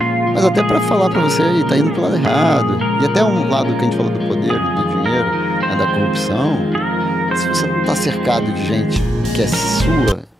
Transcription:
Already playing: F3 G#3 C#4
0.00 A#2 C#3 G#3 A#3 F4
0.27 F3
0.54 G#3 G#4
0.83 F3
1.11 C#4 A#4
1.39 G#3
1.67 F3
1.95 G#3
2.23 A#2 G#4
2.51 F3
2.79 G#3 A#4
3.08 F3
3.36 C#4
3.65 G#3
3.93 F3
4.20 G#3
4.49 F2 D#3 G#3 C4 G#4
4.77 D#3
5.04 G#3 A#4
5.33 D#3
5.60 C4 C5
5.88 G#3
6.16 D#3
6.44 G#3
6.73 F2 A#4
7.01 D#3
7.28 G#3 C5
7.56 D#3
7.84 C4
8.12 G#3
8.40 D#3
8.68 G#3
8.95 A#1 A#2 C#3 A#3 F4, kick, closed hi-hat
9.24 A#1 G#3, closed hi-hat
9.52 A#1 C#4 A#4, snare, closed hi-hat
9.79 A#2 G#3 C5, kick, closed hi-hat
10.08 A#1, kick, closed hi-hat

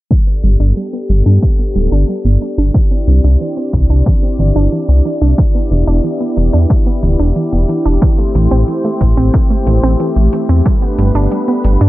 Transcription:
0.11 G3 B3 D4 G4 A4 D5, kick
0.27 B3
0.44 G1 G3, closed hi-hat
0.60 G1 D4
0.77 G3
0.93 B3
1.09 G1 G3, closed hi-hat
1.26 G2 D4
1.42 G3, kick
1.59 B3
1.75 D1 G3, closed hi-hat
1.92 G1 D4
2.08 G3, closed hi-hat
2.25 G1 B3
2.41 G3, closed hi-hat
2.58 G1 D4
2.74 E3 C4 E4 G4, kick
2.91 C4
3.07 C2 E3, closed hi-hat
3.24 C2 D4
3.40 E3, closed hi-hat
3.57 C4
3.73 C2 E3, kick, closed hi-hat
3.90 C2 D4, closed hi-hat
4.06 E3, kick
4.23 C4
4.39 G1 E3, closed hi-hat
4.56 G1 D4, closed hi-hat
4.72 E3, closed hi-hat
4.88 C2 C4, closed hi-hat
5.05 E3, closed hi-hat
5.22 C2 D4, closed hi-hat
5.38 E3 B3, kick, closed hi-hat
5.55 B3, closed hi-hat
5.71 E1 E3, closed hi-hat
5.87 E1 D4, closed hi-hat
6.04 E3, closed hi-hat
6.21 B3, closed hi-hat
6.37 E1 E3, closed hi-hat
6.53 E2 D4, closed hi-hat
6.70 E3, kick, closed hi-hat
6.86 B3, closed hi-hat
7.03 D1 E3, closed hi-hat
7.19 E1 D4, closed hi-hat
7.36 E3, closed hi-hat
7.52 E1 B3, closed hi-hat
7.69 E3, closed hi-hat
7.85 E1 D4, closed hi-hat
8.02 E3 A3 C4 C5, kick, closed hi-hat
8.18 A3, closed hi-hat
8.35 A1 E3, closed hi-hat
8.51 A1 C4, closed hi-hat
8.68 E3, closed hi-hat
8.84 A3, closed hi-hat
9.01 A1 E3, kick, closed hi-hat
9.17 A1 C4, closed hi-hat
9.34 E3, kick, closed hi-hat
9.50 A3, closed hi-hat
9.67 A1 E3, closed hi-hat
9.83 A1 C4, closed hi-hat
10.00 E3, closed hi-hat
10.16 A1 A3, closed hi-hat
10.33 E3, closed hi-hat
10.49 E2 C4, closed hi-hat
10.65 G3 B3 D4 B4, kick, closed hi-hat
10.82 B3, closed hi-hat
10.98 G1 G3, closed hi-hat
11.15 G1 D4, closed hi-hat
11.31 G3, closed hi-hat
11.48 B3, closed hi-hat
11.64 G1 G3, closed hi-hat
11.81 G2 D4, closed hi-hat

